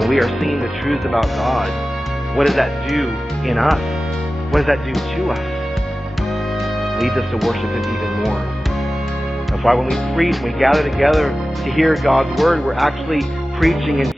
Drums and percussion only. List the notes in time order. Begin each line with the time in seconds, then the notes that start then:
0.20 snare
0.41 high tom
0.61 mid tom
0.82 mid tom
1.02 floor tom
1.23 kick, crash, tambourine
1.64 ride bell, tambourine
2.06 ride bell
2.46 snare, ride bell, tambourine
2.89 ride bell
3.30 ride bell, tambourine
3.71 kick, ride bell, tambourine
4.12 ride bell, tambourine
4.53 kick, snare, ride bell
4.95 snare, ride bell, tambourine
5.36 ride bell
5.77 kick, ride bell, tambourine
6.17 kick, ride bell, tambourine
6.59 snare, ride bell, tambourine
7.00 ride bell
7.41 snare, ride bell, tambourine
7.83 ride bell
8.25 ride bell, tambourine
8.65 kick, ride bell, tambourine
9.08 ride bell, tambourine
9.48 kick, ride bell
9.90 snare, tambourine
10.32 snare
10.73 snare, tambourine
10.93 floor tom
11.13 kick, closed hi-hat, tambourine
11.55 snare, closed hi-hat, tambourine
11.96 closed hi-hat
12.37 snare, closed hi-hat, tambourine
12.79 closed hi-hat
13.20 closed hi-hat, tambourine
13.62 kick, closed hi-hat, tambourine
14.04 closed hi-hat, tambourine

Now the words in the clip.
when we are singing the truths about God, what does that do in us? What does that do to us? Leads us to worship Him even more. That's why when we preach, when we gather together to hear God's Word, we're actually preaching and